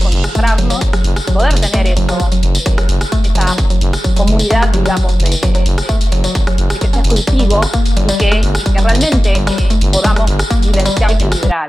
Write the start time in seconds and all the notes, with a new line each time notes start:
0.01 F#3, closed hi-hat, tambourine
0.12 F#1, open hi-hat
0.24 cross-stick, closed hi-hat, tambourine
0.35 A3, kick, closed hi-hat, tambourine
0.47 closed hi-hat, tambourine
0.58 F#1 F#3, open hi-hat
0.70 F#3, closed hi-hat, tambourine
0.81 kick, closed hi-hat, tambourine
0.93 F#3, cross-stick, closed hi-hat, tambourine
1.04 F#1, open hi-hat
1.16 cross-stick, closed hi-hat, tambourine
1.27 F#3, kick, closed hi-hat, tambourine
1.39 F#3, closed hi-hat, tambourine
1.50 F#1, open hi-hat
1.57 closed hi-hat
1.63 closed hi-hat, tambourine
1.74 A3, kick, closed hi-hat, tambourine
1.86 closed hi-hat, tambourine
1.97 F#1 F#3, open hi-hat
2.09 F#3, cross-stick, closed hi-hat, tambourine
2.20 kick, closed hi-hat, tambourine
2.32 F#3, closed hi-hat, tambourine
2.43 F#1, open hi-hat
2.55 closed hi-hat, tambourine
2.66 F#3, kick, closed hi-hat, tambourine
2.78 F#3, cross-stick, closed hi-hat, tambourine
2.89 F#1, open hi-hat
3.01 cross-stick, closed hi-hat, tambourine
3.12 A3, kick, closed hi-hat, tambourine
3.24 closed hi-hat, tambourine
3.35 F#1 F#3, open hi-hat
3.41 closed hi-hat
3.47 F#3, closed hi-hat, tambourine
3.58 kick, closed hi-hat, tambourine
3.70 F#3, closed hi-hat, tambourine
3.81 F#1, open hi-hat
3.93 cross-stick, closed hi-hat, tambourine
4.04 F#3, kick, closed hi-hat, tambourine
4.16 F#3, closed hi-hat, tambourine
4.27 F#1, open hi-hat
4.39 closed hi-hat, tambourine
4.50 A3, kick, closed hi-hat
4.62 cross-stick, closed hi-hat, tambourine
4.74 F#1 F#3, open hi-hat
4.86 F#3, cross-stick, closed hi-hat, tambourine
4.97 kick, closed hi-hat, tambourine
5.09 F#3, closed hi-hat, tambourine
5.20 F#1, open hi-hat
5.26 closed hi-hat
5.32 closed hi-hat, tambourine
5.43 F#3, kick, closed hi-hat, tambourine
5.55 F#3, closed hi-hat, tambourine
5.66 F#1, open hi-hat
5.78 cross-stick, closed hi-hat, tambourine
5.89 A3, kick, closed hi-hat, tambourine
6.01 closed hi-hat, tambourine
6.12 F#1 F#3, open hi-hat
6.24 F#3, closed hi-hat, tambourine
6.35 kick, closed hi-hat, tambourine
6.47 F#3, cross-stick, closed hi-hat, tambourine
6.58 F#1, open hi-hat
6.70 cross-stick, closed hi-hat, tambourine
6.81 F#3, kick, closed hi-hat, tambourine
6.93 C#4, closed hi-hat, tambourine
7.04 F#1, open hi-hat
7.10 closed hi-hat
7.16 closed hi-hat, tambourine
7.27 G3, kick, closed hi-hat, tambourine
7.39 G3, closed hi-hat, tambourine
7.50 G1, open hi-hat
7.62 cross-stick, closed hi-hat, tambourine
7.74 A#3, kick, closed hi-hat, tambourine
7.86 closed hi-hat, tambourine
7.97 G1 G3, open hi-hat
8.09 G3, closed hi-hat, tambourine
8.20 kick, closed hi-hat, tambourine
8.32 A3, cross-stick, closed hi-hat, tambourine
8.43 G1, open hi-hat
8.55 cross-stick, closed hi-hat, tambourine
8.66 G3, kick, closed hi-hat, tambourine
8.78 G3, closed hi-hat, tambourine
8.89 G1, open hi-hat
8.95 closed hi-hat
9.01 closed hi-hat, tambourine
9.12 A#3, kick, closed hi-hat
9.24 closed hi-hat, tambourine
9.35 G1 G3, open hi-hat
9.47 G3, cross-stick, closed hi-hat, tambourine
9.58 kick, closed hi-hat, tambourine
9.70 A3, closed hi-hat, tambourine
9.81 G1, open hi-hat
9.93 closed hi-hat, tambourine
10.04 G3, kick, closed hi-hat, tambourine
10.16 G3, cross-stick, closed hi-hat, tambourine
10.27 G1, open hi-hat
10.39 cross-stick, closed hi-hat, tambourine
10.50 A#3, kick, closed hi-hat, tambourine
10.62 closed hi-hat, tambourine
10.73 G1 G3, open hi-hat
10.80 closed hi-hat
10.86 G3, closed hi-hat, tambourine
10.97 kick, closed hi-hat, tambourine
11.09 A3, closed hi-hat, tambourine
11.20 G1, open hi-hat
11.32 cross-stick, closed hi-hat, tambourine
11.43 G3, kick, closed hi-hat, tambourine